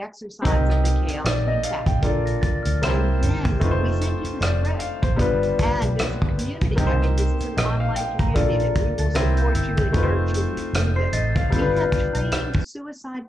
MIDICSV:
0, 0, Header, 1, 6, 480
1, 0, Start_track
1, 0, Tempo, 790514
1, 274, Time_signature, 4, 2, 24, 8
1, 7678, End_track
2, 0, Start_track
2, 0, Title_t, "Glockenspiel"
2, 0, Program_c, 0, 9
2, 1370, Note_on_c, 0, 94, 65
2, 1467, Note_off_c, 0, 94, 0
2, 1467, Note_on_c, 0, 93, 82
2, 1596, Note_on_c, 0, 89, 68
2, 1602, Note_off_c, 0, 93, 0
2, 1832, Note_off_c, 0, 89, 0
2, 5460, Note_on_c, 0, 93, 66
2, 5553, Note_off_c, 0, 93, 0
2, 5560, Note_on_c, 0, 94, 70
2, 5690, Note_off_c, 0, 94, 0
2, 5694, Note_on_c, 0, 91, 69
2, 5790, Note_off_c, 0, 91, 0
2, 5798, Note_on_c, 0, 88, 61
2, 5929, Note_off_c, 0, 88, 0
2, 5938, Note_on_c, 0, 91, 60
2, 6165, Note_off_c, 0, 91, 0
2, 6656, Note_on_c, 0, 96, 74
2, 6751, Note_off_c, 0, 96, 0
2, 6758, Note_on_c, 0, 93, 87
2, 6986, Note_off_c, 0, 93, 0
2, 6993, Note_on_c, 0, 91, 70
2, 7127, Note_off_c, 0, 91, 0
2, 7140, Note_on_c, 0, 89, 61
2, 7678, Note_off_c, 0, 89, 0
2, 7678, End_track
3, 0, Start_track
3, 0, Title_t, "Grand piano"
3, 0, Program_c, 1, 0
3, 256, Note_on_c, 1, 60, 76
3, 264, Note_on_c, 1, 63, 65
3, 272, Note_on_c, 1, 67, 68
3, 279, Note_on_c, 1, 70, 65
3, 288, Note_on_c, 1, 75, 78
3, 390, Control_c, 1, 64, 127
3, 751, Note_off_c, 1, 75, 0
3, 755, Note_on_c, 1, 74, 61
3, 887, Note_off_c, 1, 74, 0
3, 896, Note_on_c, 1, 75, 68
3, 990, Note_off_c, 1, 75, 0
3, 998, Note_on_c, 1, 77, 58
3, 1128, Note_off_c, 1, 77, 0
3, 1135, Note_on_c, 1, 79, 67
3, 1205, Note_off_c, 1, 60, 0
3, 1210, Note_off_c, 1, 63, 0
3, 1213, Note_off_c, 1, 67, 0
3, 1217, Note_off_c, 1, 70, 0
3, 1229, Note_on_c, 1, 58, 63
3, 1233, Note_on_c, 1, 62, 66
3, 1236, Note_on_c, 1, 65, 59
3, 1240, Control_c, 1, 64, 0
3, 1240, Note_on_c, 1, 69, 63
3, 1243, Note_on_c, 1, 74, 71
3, 1350, Control_c, 1, 64, 127
3, 1362, Note_off_c, 1, 79, 0
3, 1702, Note_off_c, 1, 58, 0
3, 1711, Note_on_c, 1, 58, 69
3, 1713, Note_off_c, 1, 62, 0
3, 1715, Note_off_c, 1, 65, 0
3, 1717, Note_off_c, 1, 69, 0
3, 1717, Note_on_c, 1, 60, 57
3, 1718, Note_off_c, 1, 74, 0
3, 1718, Note_on_c, 1, 64, 59
3, 1720, Control_c, 1, 64, 0
3, 1721, Note_on_c, 1, 67, 57
3, 1727, Note_on_c, 1, 72, 77
3, 1825, Control_c, 1, 64, 127
3, 2182, Note_off_c, 1, 60, 0
3, 2184, Note_on_c, 1, 57, 72
3, 2191, Note_on_c, 1, 60, 68
3, 2192, Note_off_c, 1, 58, 0
3, 2196, Note_off_c, 1, 64, 0
3, 2197, Note_off_c, 1, 67, 0
3, 2200, Note_off_c, 1, 72, 0
3, 2200, Control_c, 1, 64, 0
3, 2200, Note_on_c, 1, 63, 65
3, 2207, Note_on_c, 1, 65, 66
3, 2215, Note_on_c, 1, 71, 65
3, 2250, Note_off_c, 1, 71, 0
3, 2255, Note_on_c, 1, 72, 84
3, 2319, Control_c, 1, 64, 127
3, 2677, Note_on_c, 1, 74, 59
3, 2695, Note_off_c, 1, 72, 0
3, 2904, Note_off_c, 1, 74, 0
3, 2910, Note_on_c, 1, 77, 64
3, 3044, Note_off_c, 1, 77, 0
3, 3050, Note_on_c, 1, 72, 68
3, 3130, Note_off_c, 1, 57, 0
3, 3133, Note_off_c, 1, 60, 0
3, 3135, Note_on_c, 1, 55, 76
3, 3138, Note_off_c, 1, 63, 0
3, 3141, Note_off_c, 1, 65, 0
3, 3142, Note_on_c, 1, 59, 64
3, 3148, Note_on_c, 1, 62, 68
3, 3158, Note_on_c, 1, 65, 59
3, 3162, Control_c, 1, 64, 0
3, 3165, Note_on_c, 1, 71, 72
3, 3263, Control_c, 1, 64, 127
3, 3279, Note_off_c, 1, 72, 0
3, 4085, Note_off_c, 1, 55, 0
3, 4088, Note_off_c, 1, 59, 0
3, 4092, Note_off_c, 1, 62, 0
3, 4097, Note_off_c, 1, 65, 0
3, 4100, Note_off_c, 1, 71, 0
3, 4101, Note_on_c, 1, 58, 72
3, 4109, Note_on_c, 1, 60, 71
3, 4117, Note_on_c, 1, 63, 70
3, 4122, Control_c, 1, 64, 0
3, 4124, Note_on_c, 1, 67, 63
3, 4129, Note_on_c, 1, 70, 64
3, 4167, Note_off_c, 1, 70, 0
3, 4170, Note_on_c, 1, 72, 77
3, 4212, Control_c, 1, 64, 127
3, 4596, Note_on_c, 1, 75, 54
3, 4727, Note_off_c, 1, 75, 0
3, 4737, Note_on_c, 1, 77, 68
3, 4831, Note_off_c, 1, 77, 0
3, 4832, Note_on_c, 1, 79, 67
3, 4965, Note_off_c, 1, 79, 0
3, 4973, Note_on_c, 1, 82, 61
3, 5049, Note_off_c, 1, 58, 0
3, 5053, Note_off_c, 1, 60, 0
3, 5057, Note_off_c, 1, 63, 0
3, 5060, Note_off_c, 1, 67, 0
3, 5064, Note_on_c, 1, 58, 67
3, 5069, Note_on_c, 1, 62, 63
3, 5073, Note_on_c, 1, 65, 62
3, 5076, Note_on_c, 1, 69, 67
3, 5079, Note_on_c, 1, 74, 72
3, 5082, Control_c, 1, 64, 0
3, 5083, Note_off_c, 1, 72, 0
3, 5190, Control_c, 1, 64, 127
3, 5201, Note_off_c, 1, 82, 0
3, 5542, Note_off_c, 1, 58, 0
3, 5551, Note_on_c, 1, 58, 67
3, 5552, Note_off_c, 1, 62, 0
3, 5554, Note_off_c, 1, 65, 0
3, 5555, Note_off_c, 1, 69, 0
3, 5556, Note_on_c, 1, 60, 67
3, 5557, Note_off_c, 1, 74, 0
3, 5559, Note_on_c, 1, 64, 66
3, 5560, Note_on_c, 1, 67, 58
3, 5562, Control_c, 1, 64, 0
3, 5566, Note_on_c, 1, 72, 65
3, 5685, Control_c, 1, 64, 127
3, 6020, Note_off_c, 1, 60, 0
3, 6023, Note_on_c, 1, 57, 72
3, 6029, Note_on_c, 1, 60, 71
3, 6033, Note_off_c, 1, 58, 0
3, 6036, Note_on_c, 1, 63, 62
3, 6037, Note_off_c, 1, 64, 0
3, 6038, Note_off_c, 1, 67, 0
3, 6041, Note_off_c, 1, 72, 0
3, 6042, Note_on_c, 1, 65, 65
3, 6043, Control_c, 1, 64, 0
3, 6052, Note_on_c, 1, 71, 69
3, 6089, Note_off_c, 1, 71, 0
3, 6090, Note_on_c, 1, 72, 78
3, 6156, Control_c, 1, 64, 127
3, 6534, Note_off_c, 1, 72, 0
3, 6654, Note_on_c, 1, 72, 61
3, 6750, Note_off_c, 1, 72, 0
3, 6759, Note_on_c, 1, 75, 58
3, 6890, Note_off_c, 1, 75, 0
3, 6894, Note_on_c, 1, 77, 64
3, 6971, Note_off_c, 1, 57, 0
3, 6974, Note_off_c, 1, 60, 0
3, 6978, Note_off_c, 1, 63, 0
3, 6981, Note_off_c, 1, 65, 0
3, 6985, Note_on_c, 1, 55, 67
3, 6994, Note_on_c, 1, 59, 56
3, 6998, Note_on_c, 1, 62, 55
3, 7005, Control_c, 1, 64, 0
3, 7008, Note_on_c, 1, 65, 65
3, 7016, Note_on_c, 1, 69, 58
3, 7052, Note_off_c, 1, 69, 0
3, 7054, Note_on_c, 1, 71, 82
3, 7096, Control_c, 1, 64, 127
3, 7123, Note_off_c, 1, 77, 0
3, 7678, Note_off_c, 1, 55, 0
3, 7678, Note_off_c, 1, 59, 0
3, 7678, Note_off_c, 1, 62, 0
3, 7678, Note_off_c, 1, 65, 0
3, 7678, Note_off_c, 1, 71, 0
3, 7678, End_track
4, 0, Start_track
4, 0, Title_t, "Fingered electric bass"
4, 0, Program_c, 2, 33
4, 275, Note_on_c, 2, 36, 103
4, 584, Note_off_c, 2, 36, 0
4, 756, Note_on_c, 2, 34, 81
4, 951, Note_off_c, 2, 34, 0
4, 1132, Note_on_c, 2, 33, 80
4, 1215, Note_off_c, 2, 33, 0
4, 1232, Note_on_c, 2, 34, 85
4, 1429, Note_off_c, 2, 34, 0
4, 1613, Note_on_c, 2, 38, 79
4, 1695, Note_off_c, 2, 38, 0
4, 1715, Note_on_c, 2, 36, 81
4, 1958, Note_on_c, 2, 31, 95
4, 1967, Note_off_c, 2, 36, 0
4, 2152, Note_off_c, 2, 31, 0
4, 2194, Note_on_c, 2, 29, 106
4, 2504, Note_off_c, 2, 29, 0
4, 2675, Note_on_c, 2, 29, 86
4, 2870, Note_off_c, 2, 29, 0
4, 3052, Note_on_c, 2, 33, 76
4, 3135, Note_off_c, 2, 33, 0
4, 3154, Note_on_c, 2, 31, 92
4, 3350, Note_off_c, 2, 31, 0
4, 3534, Note_on_c, 2, 35, 85
4, 3616, Note_off_c, 2, 35, 0
4, 3774, Note_on_c, 2, 31, 81
4, 3856, Note_off_c, 2, 31, 0
4, 4017, Note_on_c, 2, 35, 89
4, 4098, Note_off_c, 2, 35, 0
4, 4116, Note_on_c, 2, 36, 100
4, 4425, Note_off_c, 2, 36, 0
4, 4597, Note_on_c, 2, 34, 92
4, 4792, Note_off_c, 2, 34, 0
4, 4974, Note_on_c, 2, 33, 84
4, 5056, Note_off_c, 2, 33, 0
4, 5076, Note_on_c, 2, 34, 100
4, 5272, Note_off_c, 2, 34, 0
4, 5458, Note_on_c, 2, 38, 81
4, 5538, Note_off_c, 2, 38, 0
4, 5557, Note_on_c, 2, 36, 90
4, 5752, Note_off_c, 2, 36, 0
4, 5798, Note_on_c, 2, 31, 91
4, 5993, Note_off_c, 2, 31, 0
4, 6038, Note_on_c, 2, 29, 114
4, 6347, Note_off_c, 2, 29, 0
4, 6516, Note_on_c, 2, 29, 92
4, 6712, Note_off_c, 2, 29, 0
4, 6757, Note_on_c, 2, 33, 76
4, 6871, Note_off_c, 2, 33, 0
4, 6996, Note_on_c, 2, 31, 94
4, 7193, Note_off_c, 2, 31, 0
4, 7378, Note_on_c, 2, 35, 74
4, 7460, Note_off_c, 2, 35, 0
4, 7618, Note_on_c, 2, 31, 83
4, 7678, Note_off_c, 2, 31, 0
4, 7678, End_track
5, 0, Start_track
5, 0, Title_t, "Muted fingered electric bass strokes"
5, 656, Note_on_c, 9, 29, 38
5, 716, Note_off_c, 9, 29, 0
5, 1475, Note_on_c, 9, 29, 42
5, 1536, Note_off_c, 9, 29, 0
5, 2577, Note_on_c, 9, 29, 43
5, 2638, Note_off_c, 9, 29, 0
5, 3396, Note_on_c, 9, 29, 45
5, 3457, Note_off_c, 9, 29, 0
5, 3635, Note_on_c, 9, 29, 45
5, 3695, Note_off_c, 9, 29, 0
5, 4496, Note_on_c, 9, 29, 44
5, 4556, Note_off_c, 9, 29, 0
5, 6417, Note_on_c, 9, 29, 43
5, 6478, Note_off_c, 9, 29, 0
5, 7482, Note_on_c, 9, 29, 39
5, 7543, Note_off_c, 9, 29, 0
5, 7678, End_track
6, 0, Start_track
6, 0, Title_t, "Drums"
6, 274, Note_on_c, 9, 42, 81
6, 275, Note_on_c, 9, 36, 90
6, 335, Note_off_c, 9, 36, 0
6, 335, Note_off_c, 9, 42, 0
6, 425, Note_on_c, 9, 37, 33
6, 486, Note_off_c, 9, 37, 0
6, 515, Note_on_c, 9, 42, 67
6, 576, Note_off_c, 9, 42, 0
6, 658, Note_on_c, 9, 42, 45
6, 718, Note_off_c, 9, 42, 0
6, 761, Note_on_c, 9, 42, 86
6, 767, Note_on_c, 9, 37, 89
6, 822, Note_off_c, 9, 42, 0
6, 828, Note_off_c, 9, 37, 0
6, 991, Note_on_c, 9, 42, 67
6, 1051, Note_off_c, 9, 42, 0
6, 1132, Note_on_c, 9, 36, 94
6, 1136, Note_on_c, 9, 42, 46
6, 1193, Note_off_c, 9, 36, 0
6, 1196, Note_off_c, 9, 42, 0
6, 1229, Note_on_c, 9, 42, 87
6, 1232, Note_on_c, 9, 36, 80
6, 1290, Note_off_c, 9, 42, 0
6, 1292, Note_off_c, 9, 36, 0
6, 1377, Note_on_c, 9, 42, 34
6, 1438, Note_off_c, 9, 42, 0
6, 1473, Note_on_c, 9, 42, 63
6, 1475, Note_on_c, 9, 36, 87
6, 1534, Note_off_c, 9, 42, 0
6, 1535, Note_off_c, 9, 36, 0
6, 1610, Note_on_c, 9, 42, 58
6, 1671, Note_off_c, 9, 42, 0
6, 1716, Note_on_c, 9, 42, 75
6, 1722, Note_on_c, 9, 37, 101
6, 1776, Note_off_c, 9, 42, 0
6, 1782, Note_off_c, 9, 37, 0
6, 1958, Note_on_c, 9, 42, 60
6, 2019, Note_off_c, 9, 42, 0
6, 2093, Note_on_c, 9, 42, 46
6, 2096, Note_on_c, 9, 36, 85
6, 2154, Note_off_c, 9, 42, 0
6, 2156, Note_off_c, 9, 36, 0
6, 2193, Note_on_c, 9, 42, 94
6, 2195, Note_on_c, 9, 36, 97
6, 2254, Note_off_c, 9, 42, 0
6, 2255, Note_off_c, 9, 36, 0
6, 2437, Note_on_c, 9, 42, 66
6, 2497, Note_off_c, 9, 42, 0
6, 2578, Note_on_c, 9, 42, 44
6, 2638, Note_off_c, 9, 42, 0
6, 2682, Note_on_c, 9, 42, 83
6, 2688, Note_on_c, 9, 37, 94
6, 2743, Note_off_c, 9, 42, 0
6, 2749, Note_off_c, 9, 37, 0
6, 2820, Note_on_c, 9, 42, 30
6, 2881, Note_off_c, 9, 42, 0
6, 2913, Note_on_c, 9, 42, 65
6, 2973, Note_off_c, 9, 42, 0
6, 3053, Note_on_c, 9, 36, 92
6, 3058, Note_on_c, 9, 42, 47
6, 3114, Note_off_c, 9, 36, 0
6, 3119, Note_off_c, 9, 42, 0
6, 3152, Note_on_c, 9, 42, 74
6, 3153, Note_on_c, 9, 36, 72
6, 3213, Note_off_c, 9, 42, 0
6, 3214, Note_off_c, 9, 36, 0
6, 3296, Note_on_c, 9, 42, 31
6, 3357, Note_off_c, 9, 42, 0
6, 3393, Note_on_c, 9, 42, 68
6, 3396, Note_on_c, 9, 36, 82
6, 3454, Note_off_c, 9, 42, 0
6, 3457, Note_off_c, 9, 36, 0
6, 3531, Note_on_c, 9, 42, 52
6, 3592, Note_off_c, 9, 42, 0
6, 3636, Note_on_c, 9, 42, 84
6, 3642, Note_on_c, 9, 37, 89
6, 3696, Note_off_c, 9, 42, 0
6, 3703, Note_off_c, 9, 37, 0
6, 3776, Note_on_c, 9, 36, 77
6, 3836, Note_off_c, 9, 36, 0
6, 3878, Note_on_c, 9, 42, 65
6, 3938, Note_off_c, 9, 42, 0
6, 4014, Note_on_c, 9, 42, 43
6, 4017, Note_on_c, 9, 36, 77
6, 4075, Note_off_c, 9, 42, 0
6, 4078, Note_off_c, 9, 36, 0
6, 4115, Note_on_c, 9, 42, 84
6, 4116, Note_on_c, 9, 36, 103
6, 4175, Note_off_c, 9, 42, 0
6, 4177, Note_off_c, 9, 36, 0
6, 4263, Note_on_c, 9, 37, 26
6, 4324, Note_off_c, 9, 37, 0
6, 4356, Note_on_c, 9, 42, 70
6, 4417, Note_off_c, 9, 42, 0
6, 4495, Note_on_c, 9, 42, 43
6, 4556, Note_off_c, 9, 42, 0
6, 4599, Note_on_c, 9, 42, 81
6, 4605, Note_on_c, 9, 37, 93
6, 4660, Note_off_c, 9, 42, 0
6, 4665, Note_off_c, 9, 37, 0
6, 4832, Note_on_c, 9, 42, 65
6, 4893, Note_off_c, 9, 42, 0
6, 4975, Note_on_c, 9, 36, 92
6, 4977, Note_on_c, 9, 42, 45
6, 5035, Note_off_c, 9, 36, 0
6, 5037, Note_off_c, 9, 42, 0
6, 5073, Note_on_c, 9, 42, 85
6, 5075, Note_on_c, 9, 36, 77
6, 5134, Note_off_c, 9, 42, 0
6, 5136, Note_off_c, 9, 36, 0
6, 5219, Note_on_c, 9, 42, 33
6, 5280, Note_off_c, 9, 42, 0
6, 5315, Note_on_c, 9, 42, 73
6, 5317, Note_on_c, 9, 36, 88
6, 5376, Note_off_c, 9, 42, 0
6, 5378, Note_off_c, 9, 36, 0
6, 5451, Note_on_c, 9, 42, 51
6, 5512, Note_off_c, 9, 42, 0
6, 5556, Note_on_c, 9, 42, 85
6, 5562, Note_on_c, 9, 37, 94
6, 5616, Note_off_c, 9, 42, 0
6, 5622, Note_off_c, 9, 37, 0
6, 5689, Note_on_c, 9, 42, 33
6, 5749, Note_off_c, 9, 42, 0
6, 5797, Note_on_c, 9, 42, 65
6, 5858, Note_off_c, 9, 42, 0
6, 5933, Note_on_c, 9, 42, 48
6, 5938, Note_on_c, 9, 36, 79
6, 5994, Note_off_c, 9, 42, 0
6, 5999, Note_off_c, 9, 36, 0
6, 6036, Note_on_c, 9, 42, 89
6, 6038, Note_on_c, 9, 36, 95
6, 6096, Note_off_c, 9, 42, 0
6, 6099, Note_off_c, 9, 36, 0
6, 6279, Note_on_c, 9, 42, 63
6, 6339, Note_off_c, 9, 42, 0
6, 6418, Note_on_c, 9, 42, 47
6, 6479, Note_off_c, 9, 42, 0
6, 6523, Note_on_c, 9, 42, 87
6, 6529, Note_on_c, 9, 37, 87
6, 6584, Note_off_c, 9, 42, 0
6, 6590, Note_off_c, 9, 37, 0
6, 6756, Note_on_c, 9, 42, 66
6, 6817, Note_off_c, 9, 42, 0
6, 6897, Note_on_c, 9, 36, 86
6, 6902, Note_on_c, 9, 42, 44
6, 6957, Note_off_c, 9, 36, 0
6, 6963, Note_off_c, 9, 42, 0
6, 6997, Note_on_c, 9, 36, 74
6, 6997, Note_on_c, 9, 42, 83
6, 7057, Note_off_c, 9, 42, 0
6, 7058, Note_off_c, 9, 36, 0
6, 7142, Note_on_c, 9, 42, 31
6, 7203, Note_off_c, 9, 42, 0
6, 7239, Note_on_c, 9, 42, 64
6, 7240, Note_on_c, 9, 36, 82
6, 7299, Note_off_c, 9, 42, 0
6, 7300, Note_off_c, 9, 36, 0
6, 7374, Note_on_c, 9, 42, 55
6, 7435, Note_off_c, 9, 42, 0
6, 7478, Note_on_c, 9, 42, 90
6, 7484, Note_on_c, 9, 37, 92
6, 7539, Note_off_c, 9, 42, 0
6, 7545, Note_off_c, 9, 37, 0
6, 7610, Note_on_c, 9, 42, 30
6, 7618, Note_on_c, 9, 36, 85
6, 7670, Note_off_c, 9, 42, 0
6, 7678, Note_off_c, 9, 36, 0
6, 7678, End_track
0, 0, End_of_file